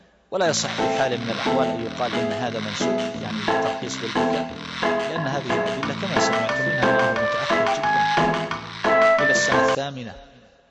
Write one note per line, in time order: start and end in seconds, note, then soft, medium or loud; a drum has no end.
0.45 0.99 A1 medium
0.45 long guiro medium
0.78 1.02 C4 medium
0.78 1.02 E4 medium
0.78 1.03 A4 medium
0.78 high conga medium
0.78 short guiro medium
0.95 short guiro medium
1.12 1.39 C2 medium
1.12 long guiro medium
1.29 high conga medium
1.45 1.73 E2 medium
1.45 1.70 C4 medium
1.45 1.70 E4 medium
1.45 1.70 A4 medium
1.45 high conga medium
1.45 short guiro medium
1.63 short guiro medium
1.79 2.33 E1 medium
1.79 long guiro medium
2.13 2.36 B3 medium
2.13 2.37 E4 medium
2.13 2.37 G#4 medium
2.13 high conga medium
2.13 short guiro medium
2.31 short guiro medium
2.46 2.73 G#1 medium
2.46 long guiro medium
2.80 3.07 B1 medium
2.80 3.04 B3 medium
2.80 3.04 E4 medium
2.80 3.05 G#4 medium
2.80 high conga medium
2.80 short guiro medium
2.98 short guiro medium
3.14 3.68 A1 medium
3.14 bombo low medium
3.14 long guiro medium
3.48 3.71 C4 medium
3.48 3.71 E4 medium
3.48 3.72 A4 medium
3.48 bombo rim medium
3.48 high conga medium
3.48 short guiro medium
3.65 short guiro medium
3.82 4.08 C2 medium
3.82 long guiro medium
4.15 4.42 E2 medium
4.15 4.39 C4 medium
4.15 4.39 E4 medium
4.15 4.39 A4 medium
4.15 bombo low medium
4.15 bombo rim medium
4.15 high conga medium
4.15 short guiro medium
4.33 short guiro medium
4.49 5.03 E1 medium
4.49 bombo low medium
4.49 long guiro medium
4.82 5.06 B3 medium
4.82 5.06 E4 medium
4.82 5.06 G#4 medium
4.82 bombo rim medium
4.82 high conga medium
4.82 short guiro medium
5.00 short guiro medium
5.16 5.43 G#1 medium
5.16 bombo rim medium
5.16 long guiro medium
5.32 high conga medium
5.49 5.76 B1 medium
5.49 5.73 B3 medium
5.49 5.73 E4 medium
5.49 5.73 G#4 medium
5.49 bombo low medium
5.49 bombo rim medium
5.49 high conga medium
5.49 short guiro medium
5.66 short guiro medium
5.83 6.37 A1 medium
5.83 bombo low medium
5.83 high timbale medium
5.83 long guiro medium
6.15 6.40 C4 medium
6.15 6.40 E4 medium
6.15 6.40 A4 medium
6.15 6.47 E5 medium
6.15 bombo rim medium
6.15 high conga medium
6.15 high timbale medium
6.15 short guiro medium
6.33 high timbale medium
6.33 short guiro medium
6.48 6.76 C2 medium
6.48 6.84 D5 medium
6.48 high timbale medium
6.48 long guiro medium
6.66 high conga medium
6.82 7.17 C2 medium
6.82 7.06 C4 medium
6.82 7.07 E4 medium
6.82 7.07 A4 medium
6.82 7.15 C5 medium
6.82 bombo low medium
6.82 bombo rim medium
6.82 high conga medium
6.82 high timbale medium
6.82 low timbale medium
6.82 short guiro medium
6.99 high timbale medium
6.99 short guiro medium
7.15 7.71 E1 medium
7.15 7.47 D5 medium
7.15 bombo low medium
7.15 high timbale medium
7.15 long guiro medium
7.49 7.74 B3 medium
7.49 7.74 E4 medium
7.49 7.75 G#4 medium
7.49 7.65 E5 medium
7.49 bombo rim medium
7.49 high conga medium
7.49 high timbale medium
7.49 short guiro medium
7.66 7.73 G5 medium
7.66 high timbale medium
7.66 short guiro medium
7.82 8.10 G#1 medium
7.82 8.30 G#5 loud
7.82 high timbale medium
7.82 long guiro medium
8.17 8.51 G#1 medium
8.17 8.41 B3 medium
8.17 8.41 E4 medium
8.17 8.41 G#4 medium
8.17 bombo low medium
8.17 bombo rim medium
8.17 high conga medium
8.17 low conga medium
8.17 high timbale medium
8.17 low timbale medium
8.17 short guiro medium
8.34 high timbale medium
8.34 short guiro medium
8.51 9.05 A1 medium
8.51 bombo low medium
8.51 high timbale medium
8.51 long guiro medium
8.84 9.08 C4 medium
8.84 9.09 E4 medium
8.84 9.09 A4 medium
8.84 9.17 E5 loud
8.84 bombo rim medium
8.84 high conga medium
8.84 high timbale medium
8.84 short guiro medium
9.02 high timbale medium
9.02 short guiro medium
9.18 9.45 C2 medium
9.18 9.50 D5 medium
9.18 high timbale medium
9.18 long guiro medium
9.35 high conga medium
9.51 9.75 C2 loud
9.51 9.75 C4 medium
9.51 9.75 E4 medium
9.51 9.75 A4 medium
9.51 9.75 C5 medium
9.51 bombo low medium
9.51 bombo rim medium
9.51 high conga medium
9.51 high timbale medium
9.51 short guiro medium
9.68 high timbale medium
9.68 short guiro medium